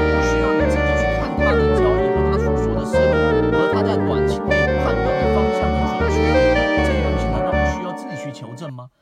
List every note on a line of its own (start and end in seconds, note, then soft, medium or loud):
0.00 0.22 D#2 medium
0.00 0.24 G4 loud
0.00 0.62 A#4 loud
0.11 0.38 G3 medium
0.11 0.27 A#3 medium
0.11 0.27 D#4 medium
0.20 0.44 A#1 medium
0.20 0.62 D#4 loud
0.40 0.66 G3 medium
0.40 0.51 A#3 medium
0.40 0.51 D#4 medium
0.60 0.99 D2 medium
0.60 0.87 F#3 medium
0.60 0.76 A3 medium
0.60 1.02 D4 medium
0.60 0.76 D4 medium
0.60 0.67 D5 medium
0.65 0.77 C5 medium
0.76 1.20 D5 loud
0.88 1.18 F#3 medium
0.88 1.04 A3 medium
0.88 1.05 D4 medium
0.98 1.22 A1 medium
0.98 1.21 F#4 medium
1.19 1.39 F#3 medium
1.19 1.29 A3 medium
1.19 1.30 C4 medium
1.19 1.39 D4 medium
1.37 1.77 D2 medium
1.37 1.67 F#3 medium
1.37 1.54 A3 medium
1.37 1.54 D4 medium
1.37 1.52 D5 loud
1.51 1.61 A#4 loud
1.59 1.80 A4 loud
1.68 1.95 F#3 medium
1.68 1.83 A3 medium
1.68 1.83 D4 medium
1.76 2.00 A1 loud
1.76 2.00 F#4 loud
1.97 2.14 F#3 medium
1.97 2.07 A3 medium
1.97 2.08 D4 medium
1.97 2.38 G4 medium
2.16 2.57 D2 medium
2.16 2.44 F#3 medium
2.16 2.31 A3 medium
2.16 2.31 D4 medium
2.37 2.43 A4 medium
2.41 2.73 F#3 medium
2.41 2.49 A#4 medium
2.46 2.60 A3 medium
2.46 2.60 D4 medium
2.46 2.74 A4 medium
2.56 2.79 A1 medium
2.74 2.99 F#3 medium
2.74 2.85 A3 medium
2.74 2.85 D4 medium
2.93 3.34 D#2 medium
2.93 3.20 G3 medium
2.93 3.08 A#3 medium
2.93 3.09 D#4 medium
2.93 3.15 C5 loud
3.13 3.33 A#4 loud
3.22 3.51 G3 medium
3.22 3.37 A#3 medium
3.22 3.38 D#4 medium
3.32 3.55 A#1 medium
3.32 3.41 A4 loud
3.42 3.51 A4 medium
3.52 3.69 G3 medium
3.52 3.61 A#3 medium
3.52 3.62 D#4 medium
3.52 3.75 A#4 loud
3.70 4.11 G2 loud
3.70 3.98 G3 medium
3.70 3.85 A#3 medium
3.70 3.86 D4 medium
3.70 3.83 G4 medium
3.81 3.89 A4 medium
3.87 3.95 G4 medium
3.93 4.01 A4 medium
3.99 4.27 G3 medium
3.99 4.14 A#3 medium
3.99 4.15 D4 medium
3.99 4.08 G4 medium
4.07 4.32 D2 medium
4.07 4.15 A4 medium
4.14 4.29 G4 medium
4.28 4.52 G3 medium
4.28 4.38 A#3 medium
4.28 4.39 D4 medium
4.47 4.87 D2 loud
4.47 4.75 F#3 medium
4.47 4.62 A3 medium
4.47 4.63 D4 medium
4.47 6.02 F#4 loud
4.47 4.67 D5 loud
4.67 4.89 C5 loud
4.76 5.03 F#3 medium
4.76 4.91 A3 medium
4.76 4.92 C4 medium
4.86 5.09 A1 loud
4.86 4.95 A#4 medium
4.96 5.07 A#4 medium
5.04 5.22 F#3 medium
5.04 5.14 A3 medium
5.04 5.15 D4 medium
5.04 5.26 C5 medium
5.22 5.45 D2 medium
5.22 5.51 F#3 medium
5.22 5.38 A3 medium
5.22 5.38 D4 medium
5.22 5.82 A4 medium
5.52 5.78 F#3 medium
5.52 5.67 A3 medium
5.52 5.68 D4 medium
5.62 5.85 D2 medium
5.79 6.05 F#3 medium
5.79 5.90 A3 medium
5.79 5.91 D4 loud
5.99 6.39 D#2 loud
5.99 6.27 G3 medium
5.99 6.15 A#3 medium
5.99 6.15 D#4 medium
5.99 6.79 G4 loud
5.99 6.10 A#4 loud
6.09 6.17 G4 medium
6.16 6.26 A4 medium
6.25 6.55 G3 medium
6.25 6.43 A#3 medium
6.25 6.34 A#4 medium
6.29 6.43 D#4 medium
6.34 6.61 A#1 medium
6.34 6.54 C5 loud
6.55 6.81 G3 medium
6.55 6.67 A#3 medium
6.55 6.67 D#4 medium
6.55 7.09 D5 loud
6.76 7.16 D2 medium
6.76 7.02 F#3 medium
6.76 6.91 A3 medium
6.76 6.91 D4 medium
6.76 7.34 F#4 loud
7.04 7.31 F#3 medium
7.04 7.19 A3 medium
7.04 7.19 D4 medium
7.15 7.37 A1 loud
7.32 7.51 F#3 medium
7.32 7.43 A3 medium
7.32 7.43 D4 medium
7.52 7.70 D2 loud
7.52 7.70 F#3 medium
7.52 7.70 A3 medium
7.52 7.70 D4 medium
7.52 7.71 F#4 medium
7.52 7.70 D5 medium